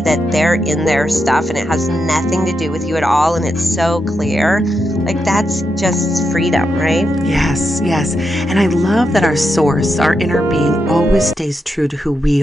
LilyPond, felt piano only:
<<
  \new Staff \with { instrumentName = "Felt piano" } { \time 3/4 \key f \minor \tempo 4 = 111 f'4. bes'8 g'4 | g'4 f'4. r8 | r2. | r2. |
r2. | r2 bes'4 | aes'4 bes'4 c''8 ees''8 | }
  \new Staff \with { instrumentName = "Felt piano" } { \clef bass \time 3/4 \key f \minor f,4 aes4 <des' bes'>4 | f,4 aes4 <ees' c''>4 | \tuplet 3/2 { f,8 ees'8 aes8 ees'8 aes8 c8 ees'8 aes8 c8 } | \tuplet 3/2 { f,8 des'8 aes8 des'8 aes8 f8 des'8 aes8 f8 } |
\tuplet 3/2 { f,8 des'8 aes8 des'8 aes8 f8 des'8 aes8 f8 } | \tuplet 3/2 { f,8 ees'8 g8 ees'8 g8 ees8 ees'8 g8 ees8 } | \tuplet 3/2 { f,8 aes8 c8 des8 c8 aes8 ees'8 aes8 c8 } | }
>>